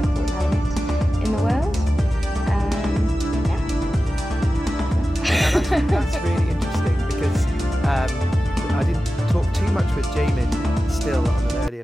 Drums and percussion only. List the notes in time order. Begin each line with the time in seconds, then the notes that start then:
0.03 kick, shaker
0.16 closed hi-hat, shaker
0.28 closed hi-hat, shaker
0.40 shaker
0.52 kick, shaker
0.65 shaker
0.77 closed hi-hat, percussion blips, shaker
0.89 percussion blips, shaker
1.01 kick, shaker
1.13 shaker
1.25 closed hi-hat, shaker
1.38 shaker
1.50 kick, shaker
1.62 shaker
1.74 closed hi-hat, shaker
1.87 shaker
1.99 kick, shaker
2.11 shaker
2.23 closed hi-hat, shaker
2.35 shaker
2.47 kick, shaker
2.60 shaker
2.72 closed hi-hat, percussion blips, shaker
2.84 percussion blips, shaker
2.96 kick, shaker
3.09 shaker
3.20 closed hi-hat, shaker
3.33 shaker
3.45 kick, shaker
3.57 shaker
3.69 closed hi-hat, shaker
3.82 shaker
3.94 kick, shaker
4.06 shaker
4.18 closed hi-hat, shaker
4.31 shaker
4.42 kick, shaker
4.55 shaker
4.67 closed hi-hat, percussion blips, shaker
4.79 percussion blips, shaker
4.91 kick, shaker
5.04 shaker
5.16 closed hi-hat, shaker
5.28 shaker
5.40 kick, shaker
5.52 shaker
5.64 closed hi-hat, shaker
5.77 shaker
5.89 kick, shaker
6.01 shaker
6.13 closed hi-hat, shaker
6.26 shaker
6.38 kick, shaker
6.50 shaker
6.62 closed hi-hat, percussion blips, shaker
6.74 percussion blips, shaker
6.86 kick, shaker
6.99 shaker
7.11 closed hi-hat, shaker
7.23 shaker
7.35 kick, shaker
7.48 shaker
7.59 closed hi-hat, shaker
7.72 shaker
7.84 kick, shaker
7.96 closed hi-hat, shaker
8.08 closed hi-hat, shaker
8.21 shaker
8.33 kick, shaker
8.45 shaker
8.57 closed hi-hat, percussion blips, shaker
8.70 percussion blips, shaker
8.82 kick, shaker
8.94 shaker
9.06 closed hi-hat, shaker
9.18 shaker
9.30 kick, shaker
9.43 shaker
9.55 closed hi-hat, shaker
9.67 shaker
9.79 kick, ride, shaker
9.92 shaker
10.04 closed hi-hat, shaker
10.16 shaker
10.28 kick, ride, shaker
10.40 shaker
10.52 closed hi-hat, percussion blips, shaker
10.65 percussion blips, shaker
10.77 kick, ride, shaker
10.89 shaker
11.01 closed hi-hat, shaker
11.13 shaker
11.25 kick, ride, shaker
11.38 shaker
11.50 closed hi-hat, shaker
11.62 shaker